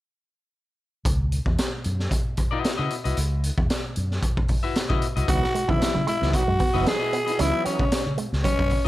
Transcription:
1.05 C#2, kick, closed hi-hat
1.32 closed hi-hat
1.46 E2, kick
1.58 snare, closed hi-hat
1.84 F#2, closed hi-hat
2.00 snare
2.11 kick, closed hi-hat
2.37 kick, closed hi-hat
2.51 E4 F#4 B4 D#5
2.64 snare, closed hi-hat
2.77 C#3 E4 F#4 B4 D#5
2.90 closed hi-hat
3.04 C2 E4 F#4 B4 D#5, closed hi-hat
3.17 C#2, closed hi-hat
3.44 closed hi-hat
3.58 E2, kick
3.70 snare, closed hi-hat
3.96 F#2, closed hi-hat
4.11 snare
4.22 kick, closed hi-hat
4.37 kick
4.48 kick, open hi-hat
4.63 E4 F#4 B4 E5
4.75 snare, closed hi-hat
4.89 C#3 E4 F#4 B4 D#5, kick
5.02 closed hi-hat
5.16 C2 E4 F#4 B4 D#5, closed hi-hat
5.28 C#2 E3 F#3 B3 D#4 F#4, kick, closed hi-hat
5.43 muted clean electric guitar stroke, snare
5.55 G#3, muted fingered electric bass stroke, closed hi-hat
5.68 C#3 E3 F#3 B3 D#4 E4, kick
5.80 muted clean electric guitar stroke, muted fingered electric bass stroke, snare, closed hi-hat
5.94 C#3 F#3
6.07 G#3 E4, closed hi-hat
6.21 C#2 E3 F#3 B3 D#4, snare
6.33 F#4, muted clean electric guitar stroke, kick, closed hi-hat
6.48 F#2 G#3
6.59 B3, kick, open hi-hat
6.74 F#1 E3 F#3 B3 D#4 E4 F#4 B4 D#5
6.86 G#4, snare, closed hi-hat
7.00 E4 F#4 B4 D#5
7.13 B3, closed hi-hat
7.26 B3 D#4 E4 F#4 B4 D#5, closed hi-hat
7.38 C#2 E3 F#3 B3 C#4 D#4 E4, closed hi-hat
7.53 muted clean electric guitar stroke
7.65 B3 C#4, muted fingered electric bass stroke, closed hi-hat
7.79 C#3, kick
7.92 muted fingered electric bass stroke, snare, closed hi-hat
8.07 C#3
8.18 G#3, closed hi-hat
8.33 C#2, snare
8.44 F#3 C#4, kick, closed hi-hat
8.59 F#2, muted clean electric guitar stroke, kick
8.70 kick, open hi-hat
8.85 E5

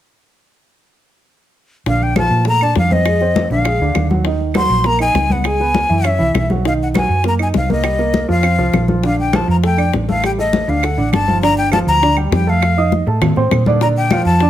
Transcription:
1.86 A#1 D3 D4 F5, high bongo, high conga
2.01 G5, high conga
2.16 F3 F4 A5, high bongo, high conga, claves
2.30 A#2, high conga
2.45 A3 A4 A#5, high bongo, high conga
2.61 D4 D5 A5, high conga, claves
2.76 F2 F5, high bongo, low bongo, high conga
2.91 C4 C5 D#5, high conga
3.06 G#3 G#4, high bongo, high conga, claves
3.21 C4 C5, high bongo, high conga
3.36 high bongo, high conga
3.50 A#1 D3 D4 F5, high bongo, high conga
3.65 G#3 G#4, high bongo, high conga, claves
3.80 D2 D3 D4, high conga
3.95 D#2, high bongo, low bongo, high conga, claves
4.10 F#3 F#4, high bongo, high conga
4.25 D#3 D#4, high bongo, high conga
4.40 high conga
4.54 F#3 F#4 C6, high bongo, high conga, claves
4.69 A#1, high conga
4.84 A#3 A#4 A#5, high bongo, high conga
4.99 D#4 D#5 G#5, high conga, claves
5.14 C#2, high bongo, low bongo, high conga
5.30 B3 B4 F#5, high conga
5.44 G#3 G#4 G#5, high bongo, high conga, claves
5.60 B3 B4, high bongo, high conga
5.74 high bongo, high conga
5.89 F#2 E3 E4, high bongo
6.04 C#4 C#5 E5, high bongo, high conga, claves
6.19 C2 E3 E4, high conga
6.34 B1, high bongo, low bongo, high conga, claves
6.50 F#3 F#4, high bongo, high conga
6.65 D#3 D#4 F5, high bongo, high conga
6.80 F#5, high conga
6.94 F#3 F#4 G#5, high bongo, high conga, claves
7.09 F#2, high conga
7.24 A#3 A#4, high bongo, high conga
7.28 A#5
7.39 D#4 D#5 G#5, high conga, claves
7.54 C2 F5, high bongo, low bongo, high conga
7.70 A#3 A#4 D#5, high conga
7.84 G3 G4, high bongo, high conga, claves
7.99 A#3 A#4, high bongo, high conga
8.14 high bongo, high conga
8.28 F2 F3 F4 F5, high bongo, high conga
8.42 C4 C5, high bongo, high conga, claves
8.58 C2 F3 F4, high conga
8.73 A#1, high bongo, low bongo, high conga, claves
8.88 F3 F4, high bongo, high conga
9.03 D3 D4 F5, high bongo, high conga
9.19 G5, high conga
9.33 F3 F4 A5, high bongo, high conga, claves
9.48 F2 A#5, high conga
9.63 A3 A4 G5, high bongo
9.78 D4 D5, high conga, claves
9.93 A1, high bongo, low bongo, high conga
10.08 A3 A4 F5, high conga
10.23 G3 G4 G5, high bongo, high conga, claves
10.38 A3 A4 D#5, high bongo, high conga
10.53 high bongo, high conga
10.68 D2 D3 D4 F5, high bongo, high conga
10.83 A3 A4 F#5, high bongo, high conga, claves
10.98 A1 D3 D4, high conga
11.13 G1 A5, high bongo, low bongo, high conga, claves
11.28 F3 F4, high bongo, high conga
11.43 D3 D4 D5 A#5, high bongo, high conga
11.58 G5, high conga
11.71 F3 F4 F5 A5, high bongo, high conga, claves
11.87 D2 A#5, high conga
12.02 D3 D4 D5, high bongo, high conga
12.17 G3 G4 G5, high conga, claves
12.31 F2 G5, high bongo, low bongo, high conga
12.47 A3 A4 F5 A5
12.62 high bongo, high conga, claves
12.77 D#4 D#5 D#6, high bongo, high conga
12.92 high bongo, high conga
13.06 A2 A3 A4 A5, high bongo
13.22 high bongo, high conga, low conga, claves
13.36 A2 C4 C5 C6, high bongo, high conga
13.51 A#2, high bongo, low bongo, high conga, claves
13.66 D3 D4 D5, high conga
13.81 D3 D4 D5 A#5, high bongo, high conga
13.96 G5, high conga
14.11 F3 F4 F5, high bongo, high conga, claves
14.25 F2 A5, high conga
14.40 D3 D4 D5, high bongo, high conga

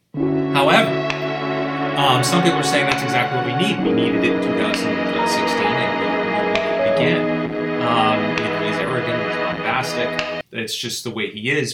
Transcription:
0.14 D2 D3 C#4 F#4
0.18 D3 E4 E5
0.23 F#4
1.10 finger snap
2.00 F#5
2.92 finger snap
3.78 F#2 E3 F#3 A#3 C#4 D#4 G#4 D#5
3.83 E4 G#4 A#4
4.74 finger snap
5.19 A#5
5.64 G#5
6.34 G#5
6.55 E5, finger snap
6.79 C#5
6.96 E2 E3 B3 D#5
7.01 D#4 D#5
7.05 G#4
7.45 kick
8.38 finger snap
8.82 kick
9.52 kick
9.72 kick
10.19 finger snap

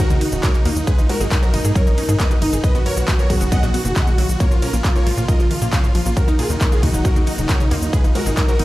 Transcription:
Already playing: D#3 F#3 A#3 F#4
0.10 D#2 C#3 D#4, closed hi-hat, shaker
0.21 D#4, open hi-hat, ride
0.32 D#1 C#3 D#4, closed hi-hat, shaker
0.43 A#3 A#4 C#5, kick, clap, closed hi-hat, shaker
0.54 C#3 D#4, closed hi-hat, shaker
0.65 D#2 A#3 D#4 F4, open hi-hat, ride
0.76 D#2 D#4, closed hi-hat, shaker
0.87 B2 G#3 A#3 D#4 G#4 B4, kick, closed hi-hat, shaker
0.98 G#1 D#4, closed hi-hat, shaker
1.09 G#3 F#4 A#4, open hi-hat, ride
1.20 G#1 D#4 G#4, closed hi-hat, shaker
1.31 D#4 A#4, kick, clap, closed hi-hat, shaker
1.42 F#3 F#4 A#4, closed hi-hat, shaker
1.53 G#1 D#4, open hi-hat, ride
1.64 G#2 D#4 G#4, closed hi-hat, shaker
1.75 F#3 A#4 C#5, kick, closed hi-hat, shaker
1.86 G#1 D#4, closed hi-hat, shaker
1.97 C#4 D#4, open hi-hat, ride
2.08 G#2 D#4 G#4, closed hi-hat, shaker
2.19 B3 B4 D#5, kick, clap, closed hi-hat, shaker
2.30 F#3 D#4, closed hi-hat, shaker
2.41 G#1 D#4, open hi-hat, ride
2.52 G#1 D#4 G#4, closed hi-hat, shaker
2.63 B2 D#3 F#3 B3 F#4 B4 D#5, kick, closed hi-hat, shaker
2.74 B1 B3 F#4, closed hi-hat, shaker
2.86 F#2 A#4 C#5, open hi-hat, ride
2.97 B1 A#2 F#4, closed hi-hat, shaker
3.08 F#3 F#4, kick, clap, closed hi-hat, shaker
3.19 A#2 A#4 C#5, closed hi-hat, shaker
3.30 B1 F#2 F#4 G#4, kick, open hi-hat, ride
3.41 F#1 B3 F#4, closed hi-hat, shaker
3.52 B3 D#5 F#5, kick, closed hi-hat, shaker
3.63 B1 A#2 F#4, closed hi-hat, shaker
3.74 B3 F#4, open hi-hat, ride
3.85 F#1 A#2 F#4, closed hi-hat, shaker
3.96 F#3 D#5 F#5, kick, clap, closed hi-hat, shaker
4.07 A#2 F#4, closed hi-hat, shaker
4.18 B1 F#3 F4 F#4, open hi-hat, ride
4.29 B1 F#4, closed hi-hat, shaker
4.40 C#3 F3 A#3 F4 A#4 C#5, kick, closed hi-hat, shaker
4.51 A#1 F3 F4, closed hi-hat, shaker
4.62 A#2 C#4 A#4, open hi-hat, ride
4.73 A#1 A#3 F4, closed hi-hat, shaker
4.84 F3 F4, kick, clap, closed hi-hat, shaker
4.95 G#2 A#4 C#5, closed hi-hat, shaker
5.06 A#1 F3 F4, open hi-hat, ride
5.17 A#2 A#3 F4, closed hi-hat, shaker
5.28 G#2 A#4 D#5, kick, closed hi-hat, shaker
5.39 A#1 F3 F4, closed hi-hat, shaker
5.51 D#3 F4, open hi-hat, ride
5.62 A#2 A#3 F4, closed hi-hat, shaker
5.73 C#3 C#5 F5, kick, clap, closed hi-hat, shaker
5.83 G#2 F4, closed hi-hat, shaker
5.94 A#1 F3 F4, open hi-hat, ride
6.05 A#1 A#3 F4, closed hi-hat, shaker
6.16 D#3 F#3 F#4 A#4, kick, closed hi-hat, shaker
6.28 D#2 D#4, closed hi-hat, shaker
6.39 A#2 F4 G#4, open hi-hat, ride
6.50 D#2 C#3 D#4, closed hi-hat, shaker
6.61 A#3 D#4, kick, clap, closed hi-hat, shaker
6.72 C#3 F4 G#4, closed hi-hat, shaker
6.83 D#2 A#2 D#4 F#4, kick, open hi-hat, ride
6.94 D#1 D#4, closed hi-hat, shaker
7.05 D#4 F#4 A#4, kick, closed hi-hat, shaker
7.16 D#2 C#3 D#4, closed hi-hat, shaker
7.27 D#4, open hi-hat, ride
7.38 D#1 C#3 D#4, closed hi-hat, shaker
7.49 A#3 A#4 C#5, kick, clap, closed hi-hat, shaker
7.60 C#3 D#4, closed hi-hat, shaker
7.71 D#2 A#3 D#4 F4, open hi-hat, ride
7.82 D#2 D#4, closed hi-hat, shaker
7.93 B2 G#3 A#3 D#4 G#4 B4, kick, closed hi-hat, shaker
8.04 G#1 D#4, closed hi-hat, shaker
8.15 G#3 F#4 A#4, open hi-hat, ride
8.26 G#1 D#4 G#4, closed hi-hat, shaker
8.37 D#4 A#4, kick, clap, closed hi-hat, shaker
8.48 F#3 F#4 A#4, closed hi-hat, shaker
8.59 G#1 D#4, open hi-hat, ride

